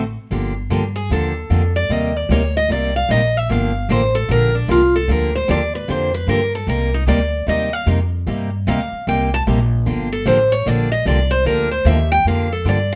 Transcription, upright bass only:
Already playing: A1
0.31 G1
0.70 G2
1.10 D#2
1.50 F2
1.89 D#2
2.29 D2
2.69 C2
3.09 A#1
3.50 G1
3.89 A1
4.29 A#1
4.68 C2
5.08 D2
5.49 D#2
5.88 F2
6.27 G2
6.67 C2
7.06 D2
7.47 D#2
7.86 F2
8.27 G2
8.67 D2
8.92 muted upright bass stroke
9.07 C2
9.47 A#1
9.86 G1
10.26 A1
10.66 A#1
11.05 C2
11.45 D2
11.85 D#2
12.24 F2
12.65 G2

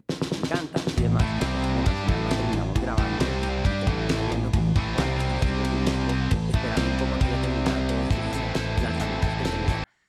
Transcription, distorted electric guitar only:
0.97 A2 E3
1.19 A2 E3 A3
1.40 C3 G3 C4
1.85 G3 D4 G4
2.07 A2 E3 A3
2.53 A2 E3
2.76 A2 E3
2.98 A2 E3 A3
3.19 C3 G3 C4
3.64 G3 D4 G4
3.87 A2 E3 A3
4.31 A2 E3
4.53 A2 E3
4.76 A2 E3 A3
4.98 C3 G3 C4
5.42 C3 G3 C4
6.31 A2 E3
6.54 A2 E3 A3
6.76 C3 G3 C4
7.21 C3 G3 C4
8.10 A2 E3 C4 E4 A4
8.32 A2 E3 C4 E4 A4
8.55 A2 E3 C4 E4 A4
8.77 A2 E3 C4 E4 A4
8.99 A2 E3 C4 E4 A4
9.21 A2 E3 C4 E4 A4
9.44 A2 E3 C4 E4 A4
9.67 A2 E3 C4 E4 A4

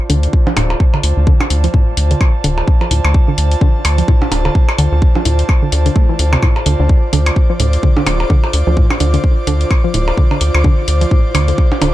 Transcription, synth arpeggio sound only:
0.10 D3
0.47 F3
0.57 A2
0.94 D3
1.27 D3
1.64 F3
1.74 A2
2.11 D3
2.44 D3
2.81 F3
2.91 A2
3.28 D3
3.61 D3
3.98 F3
4.08 A2
4.45 D3
4.79 D3
5.16 F3
5.25 A2
5.62 D3
5.86 D3
5.96 A3
6.09 E3
6.33 C3
6.43 A2
6.66 D3
6.80 D3
7.13 D3
7.50 F3
7.60 A2
7.83 D3
7.97 D3
8.30 D3
8.67 F3
8.77 A2
9.00 D3
9.14 D3
9.47 D3
9.84 F3
9.94 A2
10.17 D3
10.31 D3
10.64 D3
11.01 F3
11.11 A2
11.35 D3
11.48 D3
11.82 D3

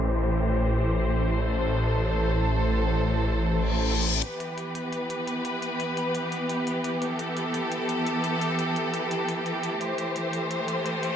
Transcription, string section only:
Already playing: E3 A3 G4 C5
1.44 A4
4.23 E3 B3 G4 B4
7.02 A4
9.81 A3 C5

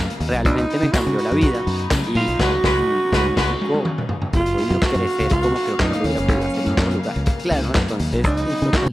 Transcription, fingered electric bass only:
0.20 D#2
0.33 B1
0.45 C#2
0.83 C#3
1.07 C#3
1.31 F#2
1.67 F#2
1.91 C#3
2.15 A#2
2.28 B1
2.40 C#2
2.64 C#2
3.13 C#2
3.37 C#2
4.33 F#1
4.70 F#2
4.95 F#2
5.20 C#2
5.32 C#2
5.80 F#2
6.04 D#2
6.18 F1
6.29 F#1
6.67 F#2
6.77 F#2
7.16 C#2
7.51 C#2
7.75 F#2
8.00 D#2
8.13 B1
8.24 C#2
8.62 C#3
8.73 muted fingered electric bass stroke

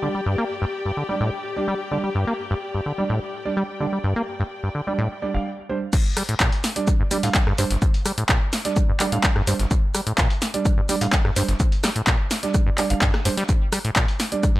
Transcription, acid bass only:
0.02 D3
0.15 G3
0.26 G2
0.38 A#3
0.62 G2
0.85 G2
0.97 D3
1.09 G3
1.20 A2
1.68 G3
1.91 D3
2.04 G3
2.15 G2
2.27 A#3
2.51 G2
2.75 G2
2.86 D3
2.98 G3
3.10 A2
3.57 G3
3.80 D3
3.93 G3
4.04 G2
4.16 A#3
4.40 G2
4.63 G2
4.75 D3
4.87 G3
4.99 A2
5.34 G1
5.93 G2
6.17 G3
6.29 A2
6.40 A#2
7.00 G2
7.11 G3
7.23 A2
7.47 G2
7.58 G2
7.70 G1
7.82 G2
8.06 G3
8.18 A2
8.29 A#2
8.89 G2
9.00 G3
9.12 A2
9.36 G2
9.47 G2
9.59 G1
9.71 G2
9.95 G3
10.07 A2
10.18 A#2
10.78 G2
10.89 G3
11.01 A2
11.25 G2
11.36 G2
11.48 G1
11.60 G2
11.83 G3
11.96 A2
12.07 A#2
12.66 G2
12.90 G1
13.02 G2
13.25 G2
13.37 G3
13.49 G2
13.72 G3
13.85 A2
13.96 A#2
14.56 G2

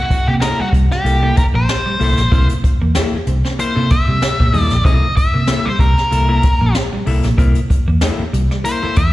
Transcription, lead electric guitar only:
Already playing: F#4
0.28 G4
0.41 A#4
0.60 F#4
0.92 G4
1.38 A#4
1.55 C5
3.60 C5
3.91 E5
4.60 D5
4.85 D#5
5.17 E5
5.66 C5
5.80 A#4
8.65 C5
8.97 E5

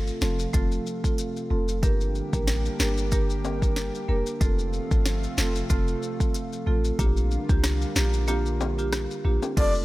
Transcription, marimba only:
Already playing: A3 C4 F4 A4
0.21 A3 C4 F4 A4
0.54 A3 C4 F4 A4
1.04 A3 C4 F4 A4
1.50 A3 C4 F4 A4
1.83 A#3 D4 G4 A#4
2.33 A#3 D4 G4 A#4
2.79 A#3 D4 G4 A#4
3.12 A#3 D4 G4 A#4
3.62 A#3 D4 G4 A#4
4.08 A#3 D4 G4 A#4
4.41 A3 C4 F4 A4
4.91 A3 C4 F4 A4
5.37 A3 C4 F4 A4
5.70 A3 C4 F4 A4
6.20 A3 C4 F4 A4
6.66 A3 C4 F4 A4
6.99 A#3 D4 F4 G4
7.49 A#3 D4 F4 G4
7.96 A#3 D4 F4 G4
8.28 A#3 D4 F4 G4
8.78 A#3 D4 F4 G4
9.25 A#3 D4 F4 G4
9.57 A3 C4 F4 A4

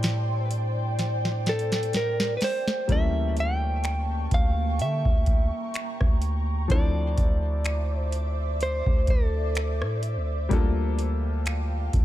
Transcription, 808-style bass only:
Already playing: A2
2.89 D2
4.32 D2
4.80 D3
5.06 D2
6.01 D2
6.70 D2
7.18 D2
8.87 D2
9.82 A2
10.17 D2
10.51 D2
11.94 D2

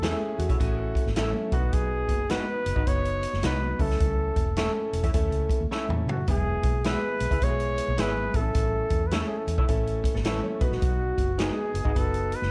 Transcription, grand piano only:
0.02 A3 B3 E4 G#4
0.09 C#4
0.60 A3 C#4 E4 F#4
1.16 A3 C#4 E4 A4
1.53 B3 D4 F#4 B4
1.59 D#4
2.30 B3 D#4 F#4 B4
2.87 B3 D#4 F#4 B4
3.43 B3 D#4 F#4 B4
3.79 A3 C#4 E4 A4
4.57 A3 C#4 E4 A4
5.14 A3 C#4 E4 A4
5.71 A3 C#4 E4 A4
6.28 G#3 B3 E4 G#4
6.85 G#3 B3 E4 F#4
6.92 G#4
7.43 G#3 B3 E4 F#4
7.50 G#4
7.99 G#3 B3 E4 G#4
8.34 A3 B3 E4 A4
8.40 C#4
9.12 A3 C#4 E4 G#4
9.19 A4
9.68 A3 C#4 E4 A4
10.25 A3 C#4 E4 A4
10.61 B3 D#4 F#4 B4
11.38 B3 D#4 F#4 G#4
11.95 B3 D#4 F#4 B4

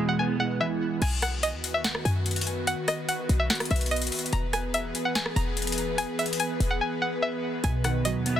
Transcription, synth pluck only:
0.09 F#5
0.19 G#5
0.40 F#5
0.61 E5
1.02 G#5
1.23 F#5
1.43 D#5
1.74 E5
1.85 F#5
2.05 G#5
2.67 F#5
2.88 D#5
3.09 F#5
3.40 E5
3.50 F#5
3.71 E5
3.91 D#5
4.33 A#5
4.53 G#5
4.74 E5
5.05 F#5
5.16 G#5
5.36 A#5
5.98 G#5
6.19 E5
6.40 G#5
6.71 F#5
6.81 G#5
7.02 F#5
7.22 E5
7.64 G#5
7.85 F#5
8.05 D#5
8.36 E5

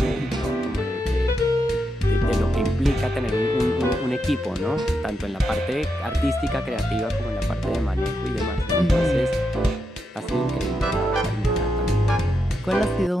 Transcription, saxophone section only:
0.36 G4
0.78 A4
1.28 B4
1.40 A#4
2.04 G4
2.88 G4
3.32 A4
3.84 B4
3.95 C5
4.59 A#4
5.42 C5
5.85 D5
6.05 E5
6.38 F5
6.49 D5
6.70 E5
6.83 F5
7.03 D5
7.13 D5
7.97 G4
8.40 A4
8.60 B4
8.70 D5
8.91 C5

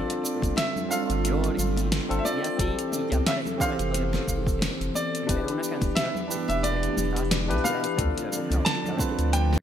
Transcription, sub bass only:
0.42 F1
1.10 G1
1.58 G1
2.11 G1
2.59 F1
3.12 C2
3.79 F1
4.28 F1
4.81 F1
5.29 E1
5.82 D1
6.49 E1
6.97 E1
7.50 B1
7.98 D2
8.51 C2
9.18 D2

